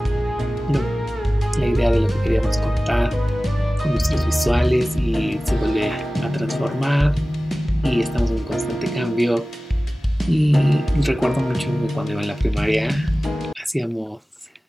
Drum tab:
CC |----------------|----------------|x---------------|----------------|
RD |x-xxx-xxx-xxx-x-|x-xxx-xxx-xxx-xx|--xxx-xxx-xxx-xx|x-xxx-xxx-xxx-xx|
HH |p-p-p-p-p-p-p-p-|p-p-p-p-p-p-p-p-|--p-p-p-p-p-p-p-|p-p-p-p-p-p-p-p-|
SD |----o--o--ooo--o|--o-o------oo---|-o--oo------o--o|-o-ooo------o---|
BD |o------o--o--o--|o------o--o--o--|o--------o---o--|o--------o-o----|

CC |----------------|
RD |x-xxx-xxx-xxx-xx|
HH |p-p-p-p-p-p-p-p-|
SD |----o-------o--o|
BD |o--------o---o--|